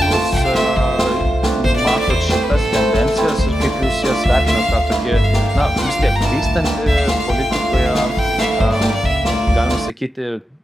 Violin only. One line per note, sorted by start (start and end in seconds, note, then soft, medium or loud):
0.02 0.15 G5 loud
0.13 0.33 A5 medium
0.34 0.42 G5 medium
0.42 0.55 F5 medium
0.42 0.46 G5 medium
0.55 0.78 E5 medium
0.76 1.42 C5 medium
1.64 1.74 C5 loud
1.76 1.89 D5 medium
1.88 1.97 E5 loud
1.99 2.12 D5 medium
2.10 2.30 C5 medium
2.31 2.45 C5 medium
2.43 2.53 B4 medium
2.56 3.15 A4 medium
3.39 3.49 C5 medium
3.50 3.70 D5 medium
3.71 3.84 D5 medium
3.83 3.98 E5 medium
3.98 4.04 E5 medium
4.03 4.26 D5 medium
4.24 4.46 E5 loud
4.46 4.87 F5 medium
5.15 5.26 E5 medium
5.25 5.46 F5 medium
5.47 5.62 F5 medium
5.60 5.80 G5 medium
5.82 6.04 F5 medium
6.03 6.17 G5 loud
6.16 6.26 A#5 medium
6.25 6.67 A5 medium
6.87 7.00 E5 medium
6.98 7.18 F5 medium
7.19 7.31 F5 medium
7.29 7.54 G5 medium
7.53 7.75 F5 medium
7.73 7.88 E5 loud
7.86 8.07 F5 medium
8.08 8.20 F5 medium
8.19 8.40 G5 loud
8.40 8.53 E5 medium
8.40 8.45 F5 medium
8.51 8.62 F5 medium
8.61 8.72 C5 medium
8.72 8.92 D5 medium
8.94 9.07 D5 medium
9.05 9.27 E5 medium
9.28 9.90 D5 medium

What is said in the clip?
jūs matot šitas tendencijas ir kaip jūs jas vertinat tą tokį, na vis tiek vykstantį politikoje, galima sakyti,